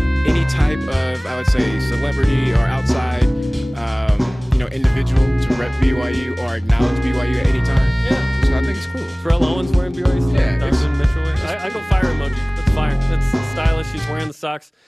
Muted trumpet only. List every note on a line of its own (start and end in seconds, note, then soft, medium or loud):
0.00 0.64 C5 loud
0.62 0.94 C#5 medium
0.95 1.23 A#4 medium
1.21 1.29 B4 medium
1.28 1.60 C5 loud
1.59 2.25 A#4 medium
2.24 3.21 A4 medium
4.86 4.98 G#4 medium
5.13 5.20 G4 medium
5.19 5.85 G#4 medium
5.83 6.48 A#4 medium
6.79 7.41 G#4 medium
7.44 9.36 A#4 loud
10.39 10.73 D#4 medium
10.71 11.36 F4 medium
11.35 12.02 G#4 medium
12.01 12.34 A#4 medium
12.33 12.97 G#4 medium
12.98 13.93 G#4 loud
13.97 14.31 G4 medium